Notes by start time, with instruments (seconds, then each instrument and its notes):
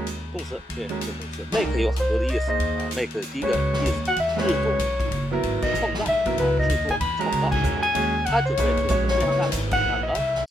Already playing: upright bass D#2
0.07 hi-hat pedal, ride
0.39 ride
0.58 muted upright bass stroke
0.69 upright bass D#2, ride
0.89 grand piano G#3 C#4 F#4 A#4, ride
1.01 hi-hat pedal, ride
1.21 ride
1.33 ride
1.52 upright bass E2, soprano saxophone A#4, snare, ride
1.64 upright bass C2
1.96 soprano saxophone C5, hi-hat pedal, ride
2.29 soprano saxophone D#5, ride
2.47 grand piano A#3 D#4 G#4 C5, soprano saxophone D#5
2.59 upright bass D#2, ride
2.80 ride
2.91 hi-hat pedal, ride
3.11 ride
3.22 hi-hat pedal, ride
3.42 upright bass G#2, grand piano G#3 C#4 F#4 B4, soprano saxophone C#5, ride
3.53 upright bass C#2, ride
3.73 snare
3.85 upright bass D#2, hi-hat pedal, ride
4.05 soprano saxophone F#5, ride
4.17 upright bass E2, soprano saxophone E5, ride
4.28 snare
4.36 grand piano G#3 C#4 F#4 B4, soprano saxophone C#5, snare
4.48 upright bass C#2, ride
4.79 upright bass B1, hi-hat pedal, ride
5.00 kick, ride
5.11 upright bass F#1, ride
5.31 grand piano F#3 B3 E4 A#4
5.43 upright bass G#1, ride
5.62 soprano saxophone D#5, muted upright bass stroke, kick, crash
5.74 upright bass A#1, hi-hat pedal
5.94 snare
6.06 upright bass B1, soprano saxophone E5, ride
6.25 grand piano F#3 B3 E4 A#4, kick, ride
6.38 upright bass C#2, soprano saxophone B4, ride
6.57 soprano saxophone D#5, kick
6.69 upright bass D#2, hi-hat pedal, ride
6.89 soprano saxophone G#5, kick, ride
7.00 upright bass E2, soprano saxophone B5, ride
7.19 grand piano G#3 C#4 F#4 A#4, soprano saxophone A#5, ride
7.32 upright bass C#2, ride
7.51 soprano saxophone G#5, kick, crash
7.63 upright bass E2, grand piano G#3 C#4 F#4 A#4, hi-hat pedal
7.83 soprano saxophone G#5, ride
7.95 upright bass D#2, grand piano G#3 C#4 F#4 G#4, ride
8.26 upright bass C#2, soprano saxophone F#5, ride
8.45 soprano saxophone C#5
8.57 upright bass B1, grand piano A#3 D#4 G#4 B4, hi-hat pedal, ride
8.77 kick, ride
8.89 upright bass A#1, grand piano G#3 C#4 F#4 C#5, hi-hat pedal, ride
9.08 soprano saxophone C#5, snare
9.20 upright bass F#1, grand piano B3 E4 A#4 C#5, ride
9.31 snare
9.41 snare
9.52 upright bass G#1, hi-hat pedal, ride
9.71 soprano saxophone F#5, kick, crash
9.84 upright bass A#1
10.03 soprano saxophone E5
10.15 upright bass C2, ride
10.35 snare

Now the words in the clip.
动词这也是个动词，make 有很多的意思啊，make 的第一个意思制作、创造啊，制作、创造啊，他准备做一个非常大的生日蛋糕